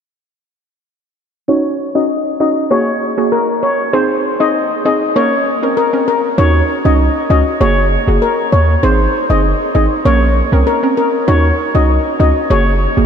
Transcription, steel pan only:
1.49 1.63 C#5 loud
1.95 2.08 D#5 medium
2.40 2.54 D#5 medium
2.71 3.15 C#5 loud
3.32 3.46 A#4 medium
3.63 3.77 C#5 medium
3.93 4.07 C5 loud
4.40 4.53 D#5 medium
4.86 4.99 D#5 medium
5.16 5.60 C#5 medium
5.77 5.91 A#4 medium
6.08 6.22 A#4 medium
6.38 6.52 C#5 loud
6.85 6.98 D#5 medium
7.30 7.44 D#5 medium
7.61 8.05 C#5 loud
8.22 8.36 A#4 medium
8.52 8.66 C#5 medium
8.83 8.97 C5 loud
9.30 9.42 D#5 medium
9.75 9.89 D#5 medium
10.05 10.50 C#5 medium
10.67 10.81 A#4 medium
10.97 11.11 A#4 medium
11.28 11.42 C#5 loud
11.75 11.87 D#5 medium
12.20 12.34 D#5 medium
12.51 12.95 C#5 loud

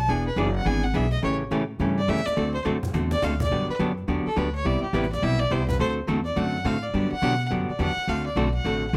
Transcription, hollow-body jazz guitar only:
0.08 0.28 E3 medium
0.08 0.28 B3 medium
0.08 0.29 D4 medium
0.08 0.29 G#4 medium
0.37 0.48 E3 medium
0.37 0.48 B3 medium
0.37 0.49 D4 medium
0.37 0.49 G#4 loud
0.65 0.85 E3 medium
0.65 0.85 B3 medium
0.65 0.85 D4 medium
0.65 0.86 G#4 medium
0.94 1.05 E3 medium
0.94 1.05 B3 medium
0.94 1.05 D4 medium
0.94 1.06 G#4 medium
1.22 1.42 C#3 medium
1.22 1.43 E3 medium
1.22 1.43 A3 medium
1.22 1.43 C#4 medium
1.22 1.43 G4 medium
1.51 1.63 C#3 medium
1.51 1.63 E3 medium
1.51 1.63 A3 medium
1.51 1.63 C#4 medium
1.51 1.63 G4 medium
1.80 2.00 C#3 medium
1.80 2.00 E3 medium
1.80 2.00 A3 medium
1.80 2.00 C#4 medium
1.80 2.00 G4 medium
2.08 2.19 C#3 medium
2.08 2.20 E3 medium
2.08 2.20 A3 medium
2.08 2.20 C#4 medium
2.08 2.20 G4 medium
2.36 2.57 D3 medium
2.36 2.57 A3 medium
2.36 2.57 C4 medium
2.36 2.57 F#4 medium
2.36 2.57 A4 medium
2.65 2.76 D3 medium
2.65 2.77 A3 medium
2.65 2.77 C4 medium
2.65 2.77 F#4 medium
2.65 2.77 A4 medium
2.93 3.14 D3 medium
2.93 3.14 A3 medium
2.93 3.14 C4 medium
2.93 3.14 F#4 medium
2.93 3.14 A4 medium
3.22 3.34 D3 medium
3.22 3.34 A3 medium
3.22 3.34 C4 medium
3.22 3.34 F#4 medium
3.22 3.34 A4 medium
3.51 3.71 D3 medium
3.51 3.71 F#3 medium
3.51 3.72 B3 medium
3.51 3.72 D4 medium
3.51 3.72 G4 medium
3.79 3.91 D3 medium
3.79 3.91 F#3 medium
3.79 3.91 B3 medium
3.79 3.91 D4 medium
3.79 3.91 G4 medium
4.08 4.28 D3 medium
4.08 4.28 F#3 medium
4.08 4.28 B3 medium
4.08 4.28 D4 medium
4.08 4.28 G4 medium
4.36 4.48 D3 medium
4.36 4.48 F#3 medium
4.36 4.48 B3 medium
4.36 4.48 D4 medium
4.36 4.48 G4 medium
4.65 4.85 C3 medium
4.65 4.85 G3 medium
4.65 4.85 B3 medium
4.65 4.85 E4 medium
4.65 4.86 G4 medium
4.94 5.05 C3 medium
4.94 5.05 G3 medium
4.94 5.05 B3 medium
4.94 5.05 E4 medium
4.94 5.05 G4 loud
5.22 5.42 C3 medium
5.22 5.42 G3 medium
5.22 5.42 B3 medium
5.22 5.43 E4 medium
5.22 5.43 G4 medium
5.51 5.62 C3 medium
5.51 5.62 G3 medium
5.51 5.63 B3 medium
5.51 5.63 E4 medium
5.51 5.63 G4 medium
5.79 5.99 D3 medium
5.79 6.00 A3 medium
5.79 6.00 C4 medium
5.79 6.00 F#4 medium
5.79 6.00 A4 medium
6.07 6.19 D3 medium
6.07 6.19 A3 medium
6.07 6.19 C4 medium
6.07 6.19 F#4 medium
6.07 6.20 A4 medium
6.36 6.56 D3 medium
6.36 6.56 A3 medium
6.36 6.57 C4 medium
6.36 6.57 F#4 medium
6.36 6.57 A4 medium
6.65 6.76 D3 medium
6.65 6.76 A3 medium
6.65 6.77 C4 medium
6.65 6.77 F#4 medium
6.65 6.77 A4 medium
6.94 7.14 D3 soft
6.94 7.14 F#3 medium
6.94 7.14 B3 medium
6.94 7.14 D4 medium
6.94 7.14 G4 medium
7.22 7.33 D3 medium
7.22 7.34 F#3 medium
7.22 7.34 B3 medium
7.22 7.34 D4 medium
7.22 7.34 G4 loud
7.51 7.71 D3 medium
7.51 7.71 F#3 medium
7.51 7.71 B3 medium
7.51 7.71 D4 medium
7.51 7.71 G4 medium
7.79 7.90 D3 medium
7.79 7.91 F#3 medium
7.79 7.91 B3 medium
7.79 7.91 D4 medium
7.79 7.91 G4 medium
8.08 8.28 D3 medium
8.08 8.28 A3 medium
8.08 8.28 C4 medium
8.08 8.28 F#4 medium
8.08 8.28 A4 medium
8.36 8.47 D3 medium
8.36 8.48 A3 medium
8.36 8.48 C4 medium
8.36 8.48 F#4 loud
8.36 8.48 A4 medium
8.65 8.85 D3 medium
8.65 8.85 A3 medium
8.65 8.85 C4 medium
8.65 8.85 F#4 medium
8.65 8.85 A4 medium

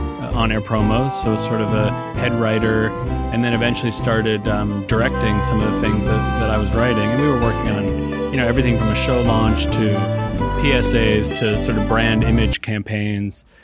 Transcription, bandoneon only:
0.00 0.28 D3 medium
0.00 0.28 D4 medium
0.78 1.20 G3 medium
0.78 1.25 G4 medium
1.24 2.11 E3 medium
1.24 2.12 E4 loud
2.16 3.03 F3 medium
2.16 3.03 F4 medium
3.08 4.64 C3 medium
3.08 4.44 C4 medium
4.45 4.55 C4 medium
4.45 4.55 C5 medium
4.58 4.63 B3 soft
4.58 4.63 B4 medium
4.69 4.79 D4 medium
4.69 4.79 D5 medium
4.90 4.97 E4 medium
4.90 4.95 E5 loud
5.02 5.08 D4 medium
5.02 5.07 D5 medium
5.13 5.56 C4 medium
5.13 5.60 C5 loud
5.61 5.81 D4 medium
5.61 5.81 D5 loud
5.84 5.94 E4 medium
5.84 5.94 E5 loud
6.07 6.49 G4 medium
6.07 6.48 G5 loud
6.53 6.60 E4 medium
6.53 6.60 E5 loud
6.69 6.74 E5 medium
6.76 7.62 D4 medium
6.76 7.62 D5 loud
8.80 9.22 E4 medium
8.80 9.22 E5 loud
9.26 9.46 G4 medium
9.26 9.48 G5 loud
9.48 9.58 F4 medium
9.48 9.58 F5 medium
9.71 9.81 A4 medium
9.71 9.81 A5 loud
9.95 10.05 G4 medium
9.95 10.04 G5 loud
10.18 10.27 A4 medium
10.18 10.27 A5 loud
10.40 11.04 B4 medium
10.40 11.04 B5 loud
11.78 11.82 A4 medium
11.78 11.82 A5 loud
11.89 11.94 G4 medium
11.89 11.94 G5 loud
12.00 12.21 E4 medium
12.00 12.21 E5 medium
12.23 12.29 F4 medium
12.23 12.28 F5 medium
12.34 12.44 E4 medium
12.34 12.44 E5 medium

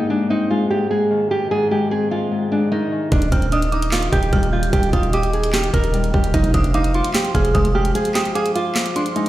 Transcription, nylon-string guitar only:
0.10 0.28 D4 medium
0.30 0.48 D#4 medium
0.50 0.68 F4 medium
0.70 0.88 G4 medium
0.91 1.28 G#4 medium
1.31 1.49 G4 medium
1.51 1.69 G#4 medium
1.71 1.89 G4 medium
1.91 2.09 G#4 medium
2.11 2.49 F4 medium
2.52 2.69 D4 medium
2.72 3.10 D#4 loud
3.12 3.30 D4 loud
3.32 3.50 C4 medium
3.52 3.70 D4 medium
3.72 3.90 D#4 medium
3.92 4.10 F4 medium
4.12 4.50 G4 medium
4.53 4.71 F4 medium
4.73 4.91 G4 loud
4.93 5.11 F4 medium
5.13 5.31 G4 medium
5.33 5.51 G#4 medium
5.53 5.71 G4 medium
5.73 6.11 A#4 medium
6.14 6.32 G4 medium
6.34 6.52 D#4 loud
6.54 6.72 D4 medium
6.74 6.92 D#4 medium
6.94 7.12 F4 medium
7.15 7.32 G4 medium
7.35 7.73 G#4 medium
7.75 7.93 G4 medium
7.95 8.13 G#4 medium
8.15 8.33 G4 medium
8.35 8.53 G#4 medium
8.55 8.93 F4 medium
8.96 9.13 D4 medium
9.16 9.29 D#4 medium

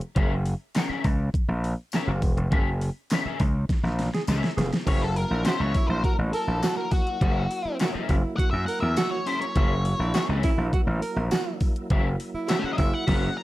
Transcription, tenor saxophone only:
4.14 4.23 G#4 medium
4.57 4.76 G#4 medium
5.32 5.43 E4 loud
5.46 5.54 F#4 loud
5.77 5.99 E4 loud
6.05 6.13 F#4 medium
6.34 6.57 A#4 loud
6.63 6.86 F#4 loud
7.66 7.77 E4 medium
7.81 7.89 F#4 loud
8.10 8.33 E4 loud
8.39 8.47 F#4 medium
8.68 8.92 A#4 loud
8.97 9.21 F#4 loud
10.00 10.12 E4 medium
10.14 10.23 F#4 loud
10.44 10.67 E4 loud
10.73 10.82 F#4 medium
11.02 11.25 A#4 loud
11.31 11.55 F#4 loud
12.35 12.46 E4 loud
12.49 12.58 F#4 loud
12.78 13.02 E4 loud
13.06 13.22 F#4 medium

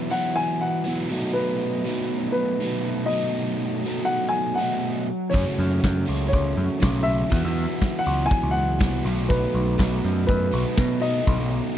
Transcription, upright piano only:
0.00 0.14 E5 medium
0.11 0.37 F#5 medium
0.36 0.62 G#5 loud
0.61 1.08 F#5 medium
1.33 2.31 B4 medium
2.32 3.11 B4 medium
3.06 4.10 D#5 medium
4.05 4.33 F#5 medium
4.29 4.57 G#5 loud
4.55 5.03 F#5 medium
5.30 6.27 C#5 medium
6.28 7.07 C#5 medium
7.03 8.00 E5 loud
7.99 8.28 F#5 medium
8.26 8.51 G#5 loud
8.51 8.99 F#5 loud
9.29 10.25 B4 medium
10.27 11.04 B4 medium
11.01 11.78 D#5 medium

